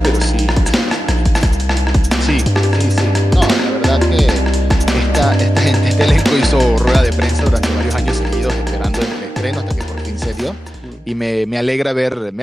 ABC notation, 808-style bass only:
X:1
M:4/4
L:1/8
Q:"Swing 16ths" 1/4=174
K:Eb
V:1 name="808-style bass" clef=bass
B,,,4 z2 B,,,2 | C,,6 G,,2- | G,,4 z2 E,,2 | C,,6 G,,2- |
G,,4 z B,,,3 | E,,6 B,,,2- | B,,,4 z2 G,,2 | E,,6 B,,,2- |
B,,,4 z2 B,,,2 |]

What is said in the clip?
pero sí, sí, más o menos. Sí, sí, sí. No, la verdad que esta, esta gente, este elenco hizo rueda de prensa durante varios años seguidos esperando el estreno hasta que por fin se dio. Y me, me, alegra ver, me